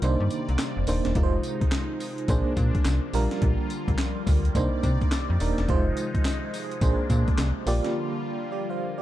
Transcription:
Already playing: analog synth pad G3
0.02 fm bass C2, analog synth pad C3 D#3 A#3 D5, fm electric piano A#3 D4 D#4 C5, closed hi-hat, tambourine
0.20 fm bass G2
0.30 closed hi-hat, tambourine
0.49 fm bass C2, closed hi-hat
0.58 snare, clap, closed hi-hat, tambourine
0.77 fm bass F1
0.87 fm bass D#1, fm electric piano A#3 D4 D#4 C5, open hi-hat, tambourine
1.05 fm bass E1, snare, closed hi-hat
1.15 fm bass F1, analog synth pad D#3 F3 G#3 D#4, fm electric piano G#3 D#4 F4 A#4, kick, closed hi-hat
1.23 fm electric piano C5
1.43 closed hi-hat, tambourine
1.61 fm bass A#1, kick, closed hi-hat
1.72 snare, clap, closed hi-hat, tambourine
2.00 open hi-hat, tambourine
2.18 closed hi-hat
2.28 fm bass A#1, fm electric piano A#3 D4 G#4 C5, analog synth pad A#3 D4, kick, closed hi-hat, tambourine
2.57 fm bass A#2, kick, closed hi-hat, tambourine
2.75 kick, closed hi-hat
2.85 fm bass C2, snare, clap, closed hi-hat, tambourine
3.13 fm bass A#1, analog synth pad D3 G3 F4, fm electric piano G3 D4 F4 A#4, open hi-hat, tambourine
3.31 snare, closed hi-hat
3.42 fm bass A#1, kick, closed hi-hat
3.70 closed hi-hat, tambourine
3.88 fm bass C2, kick, closed hi-hat
3.98 snare, clap, closed hi-hat, tambourine
4.27 fm bass D2, kick, open hi-hat, tambourine
4.45 closed hi-hat
4.55 fm bass C2, analog synth pad C3 D#3 D5, fm electric piano A#3 D4 D#4 C5, kick, closed hi-hat, tambourine
4.83 fm bass C3, kick, closed hi-hat, tambourine
5.01 kick, closed hi-hat
5.12 snare, clap, closed hi-hat, tambourine
5.30 fm bass F2
5.40 fm bass D#1, fm electric piano A#3 D4 D#4 A#4, open hi-hat, tambourine
5.58 fm bass E1, snare, closed hi-hat
5.68 fm bass F1, analog synth pad F3 G#3 D#4, fm electric piano G#3 D#4 F4 C5, kick, closed hi-hat
5.97 closed hi-hat, tambourine
6.14 fm bass A#1, kick, closed hi-hat
6.25 snare, clap, closed hi-hat, tambourine
6.54 open hi-hat, tambourine
6.71 closed hi-hat
6.81 fm bass A#1, analog synth pad C3 A#3 D4, fm electric piano A#3 D4 G#4 C5, kick, closed hi-hat, tambourine
7.10 fm bass A#2, kick, closed hi-hat, tambourine
7.28 kick, closed hi-hat
7.38 fm bass C2, snare, clap, closed hi-hat, tambourine
7.66 fm bass A#1, analog synth pad D3 G3 F4, fm electric piano A#3 F4 G4 D5, open hi-hat, tambourine
7.85 snare, closed hi-hat
8.52 fm electric piano G4 D5
8.70 fm electric piano C5 F5
8.98 fm electric piano D5

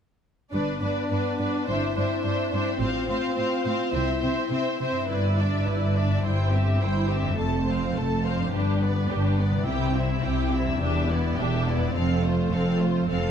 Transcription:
0.53 double bass section G1, cello section G2, french horn section B3 D4, viola section D4, violin section B4 D5
0.81 cello section G2, viola section D4, violin section B4 D5
1.10 cello section G2, viola section D4, violin section B4 D5
1.39 cello section G2, viola section D4, violin section B4 D5
1.66 double bass section G1, cello section G2, french horn section C4 E4, viola section D4, violin section C5 E5
1.96 cello section G2, viola section D4, violin section C5 E5
2.24 cello section G2, viola section D4, violin section C5 E5
2.52 cello section G2, viola section D4, violin section C5 E5
2.79 double bass section A1, cello section A2, viola section C4, french horn section F4, violin section C5 F5
3.08 cello section A2, viola section C4, violin section C5 F5
3.36 cello section A2, viola section C4, violin section C5 F5
3.63 cello section A2, viola section C4, violin section C5 F5
3.92 double bass section C2, cello section C3, viola section C4, french horn section E4, violin section C5 E5
4.21 cello section C3, viola section C4, violin section C5 E5
4.50 cello section C3, viola section C4, violin section C5 E5
4.80 cello section C3, viola section C4, violin section C5 E5
4.91 harp G2
4.96 harp E4
5.01 harp G4
5.05 harp B4, violin section B4
5.09 double bass section G1, cello section G2, viola section E4, violin section D5
5.39 viola section D4, violin section D5 E5
5.65 double bass section G1, cello section G2, viola section E4, violin section B4 D5
5.95 viola section D4, violin section D5 E5
6.06 harp G2
6.10 harp E4
6.15 harp G4
6.19 harp C5
6.24 double bass section G1, cello section G2, viola section E4, violin section C5 G5
6.53 viola section C4, violin section G4 E5
6.81 double bass section G1, cello section G2, viola section E4, violin section C5 G5
7.10 viola section C4, violin section G4 E5
7.21 harp F2
7.26 harp F4
7.30 harp A4
7.35 double bass section F1, viola section A3, violin section A4 A5, harp C5
7.39 cello section F2
7.69 viola section C4, violin section C5 F5
7.95 double bass section F1, cello section F2, viola section A3, violin section A4 A5
8.24 viola section C4, violin section C5 F5
8.36 harp G2
8.41 harp D4
8.45 harp G4
8.50 cello section G2, violin section G4, harp B4
8.54 double bass section G1, viola section D4, violin section B4
8.82 viola section B3, violin section B4 D5
9.09 double bass section G1, cello section G2, viola section D4, violin section G4 B4
9.38 viola section B3, violin section B4 D5
9.50 harp C3 E4
9.58 harp G4
9.63 double bass section C2, viola section E4, harp C5, violin section G5
9.67 cello section C3, violin section G4
9.96 viola section C4, violin section E4 E5
10.23 double bass section C2, cello section C3, viola section E4, violin section G4 G5
10.53 viola section C4, violin section E4 E5
10.64 harp E2
10.68 harp D4
10.73 harp G4
10.77 double bass section E1, cello section E2, harp B4
10.82 viola section D4, violin section G4 E5
11.10 viola section B3, violin section E4 D5
11.38 double bass section E1, cello section E2, viola section D4, violin section G4 E5
11.68 viola section B3, violin section E4 D5
11.77 harp F2
11.81 harp C4
11.85 harp F4
11.90 harp A4
11.94 double bass section F1, cello section F2, viola section C4, violin section A4 F5
12.24 viola section A3, violin section F4 C5
12.52 double bass section F1, cello section F2, viola section C4, violin section A4 F5
12.80 viola section A3, violin section F4 C5
13.08 double bass section F1, cello section F2, viola section C4, violin section A4 F5

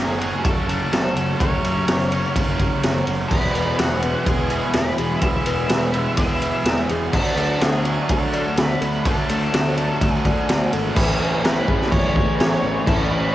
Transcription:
Already playing: picked electric bass F#1, distorted electric guitar F#2 C#3 A3, overdriven electric guitar F#3 A3 C#4 F#4, lead electric guitar G#4
0.20 overdriven electric guitar F#3 A3 C#4 F#4, ride
0.44 picked electric bass F#1, lead electric guitar A4, kick, ride
0.68 lead electric guitar A4, ride
0.93 picked electric bass F#1, snare, ride
1.16 picked electric bass F#1, ride
1.39 picked electric bass F#1, distorted electric guitar F#2 C#3, overdriven electric guitar F#3 A3 C#4 F#4, lead electric guitar C#5, kick, ride
1.64 picked electric bass F#1, ride
1.88 picked electric bass F#1, snare, ride
2.11 overdriven electric guitar F#3 A3 C#4 F#4, ride
2.36 picked electric bass F#1, kick, ride
2.59 kick, ride
2.83 picked electric bass F#1, snare, ride
3.07 picked electric bass F#1, ride
3.29 picked electric bass E1, distorted electric guitar E2 B2, overdriven electric guitar E3 G#3 B3 E4, twelve-string acoustic guitar F#3, lead electric guitar B4, kick, crash
3.55 picked electric bass E1, twelve-string acoustic guitar B3, ride
3.78 picked electric bass E1, twelve-string acoustic guitar F#3, lead electric guitar F#4, snare, ride
4.02 overdriven electric guitar E3 G#3 B3 E4, twelve-string acoustic guitar B3, ride
4.25 picked electric bass E1, twelve-string acoustic guitar F#3, lead electric guitar G#4, kick, ride
4.49 twelve-string acoustic guitar E4, lead electric guitar G#4, ride
4.71 picked electric bass E1, lead electric guitar B4, snare, ride
4.75 twelve-string acoustic guitar B3
4.98 picked electric bass E1, twelve-string acoustic guitar G#4, ride
5.19 picked electric bass E1, distorted electric guitar E2 B2, overdriven electric guitar E3 G#3, twelve-string acoustic guitar F#3, lead electric guitar E5, kick, ride
5.24 overdriven electric guitar B3 E4
5.46 picked electric bass E1, twelve-string acoustic guitar B3, ride
5.69 picked electric bass E1, twelve-string acoustic guitar F#3, snare, ride
5.92 overdriven electric guitar E3 G#3 B3 E4, twelve-string acoustic guitar B3, ride
6.17 picked electric bass E1, twelve-string acoustic guitar F#3, lead electric guitar E5, kick, ride
6.42 twelve-string acoustic guitar E4, ride
6.65 picked electric bass E1, twelve-string acoustic guitar B3, snare, ride
6.89 picked electric bass E1, twelve-string acoustic guitar G#4, ride
7.12 picked electric bass D2, overdriven electric guitar D3 F#3 A3 D4, twelve-string acoustic guitar F#3, lead electric guitar A4, kick, crash
7.36 picked electric bass D2, twelve-string acoustic guitar A3, ride
7.61 picked electric bass D2, twelve-string acoustic guitar F#3, lead electric guitar G#4, snare, ride
7.85 overdriven electric guitar D3 F#3 A3 D4, twelve-string acoustic guitar A3, ride
8.09 picked electric bass D2, twelve-string acoustic guitar F#3, lead electric guitar A4, kick, ride
8.33 twelve-string acoustic guitar D4, ride
8.57 picked electric bass D2, twelve-string acoustic guitar A3, lead electric guitar B4, snare, ride
8.81 picked electric bass D2, twelve-string acoustic guitar A4, ride
9.05 picked electric bass D2, overdriven electric guitar D3 F#3 A3 D4, twelve-string acoustic guitar F#3, lead electric guitar A4, kick, ride
9.29 picked electric bass D2, twelve-string acoustic guitar A3, ride
9.54 picked electric bass D2, twelve-string acoustic guitar F#3, snare, ride
9.77 overdriven electric guitar D3 F#3 A3 D4, twelve-string acoustic guitar A3, ride
10.01 picked electric bass D2, twelve-string acoustic guitar F#3, kick, ride
10.10 lead electric guitar G#4
10.25 twelve-string acoustic guitar D4, kick, ride
10.49 picked electric bass D2, twelve-string acoustic guitar A3, snare, ride
10.73 picked electric bass G#1, twelve-string acoustic guitar A4, ride
10.96 picked electric bass A1, overdriven electric guitar A2 E3 A3 C#4 E4, twelve-string acoustic guitar E3, kick, crash
11.20 picked electric bass A1, twelve-string acoustic guitar E3
11.44 picked electric bass A1, twelve-string acoustic guitar A3, lead electric guitar B4, snare, crash
11.67 picked electric bass A1, distorted electric guitar A2 E3 A3, twelve-string acoustic guitar G#4, kick
11.81 snare
11.91 picked electric bass F#1, twelve-string acoustic guitar C#4, lead electric guitar C#5, kick, crash
12.16 twelve-string acoustic guitar A3, kick
12.39 picked electric bass A1, twelve-string acoustic guitar C#4, snare, crash
12.63 picked electric bass A1, twelve-string acoustic guitar E3
12.86 picked electric bass A1, overdriven electric guitar A2 E3 A3 C#4 E4, twelve-string acoustic guitar E3, lead electric guitar A4, kick, crash
13.11 picked electric bass A1, twelve-string acoustic guitar E3, lead electric guitar B4

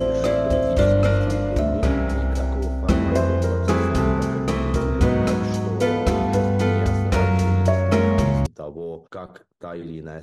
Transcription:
Already playing: upright bass A1, nylon-string guitar A2 F3 C4 E4, grand piano E5
0.00 kalimba C5
0.24 nylon-string guitar F3 C4 E4, kalimba D5, cross-stick, closed hi-hat
0.50 kalimba C5, kick, closed hi-hat
0.77 upright bass G1, nylon-string guitar G2 F3 A#3 D4, kalimba D5, kick, closed hi-hat
1.03 nylon-string guitar F3 A#3 D4, cross-stick, closed hi-hat
1.30 grand piano D5, closed hi-hat
1.56 upright bass D2, kalimba E5, kick, closed hi-hat
1.83 upright bass C2, nylon-string guitar C3 E3 A#3 C#4, kick, cross-stick, closed hi-hat
2.09 grand piano A#4, closed hi-hat
2.35 closed hi-hat
2.62 closed hi-hat
2.88 nylon-string guitar F2 E3 A3 C4, upright bass F2, grand piano G3 A3 E4, kick, cross-stick, closed hi-hat
3.11 grand piano B4
3.15 grand piano C5, closed hi-hat
3.42 grand piano A#4, closed hi-hat
3.68 nylon-string guitar E3 A3 C4, grand piano G3 A3 E4 G#4, cross-stick, closed hi-hat
3.95 upright bass C2, nylon-string guitar C3, grand piano A4, kick, closed hi-hat
4.22 closed hi-hat
4.48 nylon-string guitar E3 A3 C4, cross-stick, closed hi-hat
4.74 grand piano A#4, kick, closed hi-hat
5.01 nylon-string guitar G#2 F#3 B3 D#4, upright bass G#2, grand piano B3 F#4 B4, kick, closed hi-hat
5.27 cross-stick, closed hi-hat
5.54 closed hi-hat
5.80 nylon-string guitar B3 F4 A4, grand piano B4, closed hi-hat
6.06 upright bass G2, nylon-string guitar G3, grand piano A3 B3 F4 A4, kick, cross-stick, closed hi-hat
6.33 grand piano B4, closed hi-hat
6.59 nylon-string guitar B3 F4 A4, closed hi-hat
6.86 kick, closed hi-hat
7.12 upright bass F#2, nylon-string guitar F#3 C#4 F4 A#4, grand piano A#4, kick, cross-stick, closed hi-hat
7.39 closed hi-hat
7.65 grand piano C#5, closed hi-hat
7.91 grand piano G#3 A#3 F4, nylon-string guitar C#4 F4 A#4, cross-stick, closed hi-hat
8.18 upright bass C#2, nylon-string guitar C#3, kick, closed hi-hat

